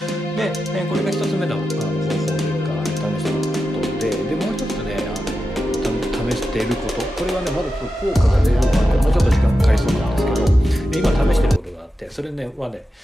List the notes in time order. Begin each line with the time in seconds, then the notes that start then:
Already playing: D#3 G#3 F4 C5, riser
0.08 snare, closed hi-hat
0.37 A#4
0.55 closed hi-hat
0.66 closed hi-hat
0.94 G#3 C4 D#4 G4 G#4, snare
1.12 G#4, closed hi-hat
1.24 snare, closed hi-hat
1.70 A#4, closed hi-hat
1.81 closed hi-hat
2.10 cross-stick, snare
2.28 C5, closed hi-hat
2.39 snare, closed hi-hat
2.86 snare, closed hi-hat
2.97 closed hi-hat
3.25 G#3 C4 D#4 G4, snare
3.43 cross-stick, closed hi-hat
3.54 snare, closed hi-hat
3.83 snare
4.01 closed hi-hat
4.12 snare, closed hi-hat
4.41 snare
4.59 closed hi-hat
4.70 snare, closed hi-hat
4.98 snare
5.16 closed hi-hat
5.27 snare, closed hi-hat
5.56 G#3 C4 D#4 G4, snare
5.74 closed hi-hat
5.85 snare, closed hi-hat
6.03 snare
6.14 snare
6.31 snare, closed hi-hat
6.42 snare, closed hi-hat
6.60 snare
6.71 snare
6.89 snare, closed hi-hat
7.00 snare, closed hi-hat
7.18 snare
7.29 snare
7.47 G#3 C4 D#4 G4, snare, closed hi-hat
8.16 F1 D#3 G#3 F4, kick, closed hi-hat, crash, sub drop, shaker
8.33 shaker
8.45 shaker
8.62 C5, closed hi-hat, shaker
8.73 F1, snare, closed hi-hat, shaker
8.91 cross-stick, shaker
9.02 shaker
9.19 C5, kick, closed hi-hat, shaker
9.31 C2, closed hi-hat, shaker
9.49 shaker
9.60 A#1 A#4, kick, shaker
9.78 closed hi-hat, shaker
9.89 snare, closed hi-hat, shaker
10.07 shaker
10.18 G#3 C4 D#4 G4 G#4, cross-stick, shaker
10.35 G#4, closed hi-hat, shaker
10.47 kick, closed hi-hat, shaker
10.65 snare, shaker
10.76 shaker
10.93 A#4, closed hi-hat, shaker
11.04 F1, snare, closed hi-hat, shaker
11.22 cross-stick, shaker
11.33 shaker
11.50 C5, kick, closed hi-hat, shaker